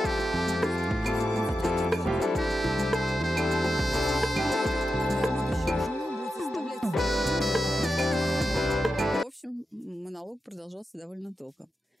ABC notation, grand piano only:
X:1
M:4/4
L:1/16
Q:1/4=104
K:C
V:1 name="Grand piano"
[G,CFAe]6- [G,CFAe] [G,CEFA]4 [G,CEFA] z2 [G,CEFG] [G,CDEA]- | [G,CDEA]6- [G,CDEA] [G,CDEA]4 [G,CDEA] z2 [G,CDEG] [G,CDEA]- | [G,CDEA]6- [G,CDEA] [G,CDEA] z8 | [G,CDEB]6 z [G,CDEc]4 [G,CDEB] z2 [G,CDEA] [G,CDEB] |]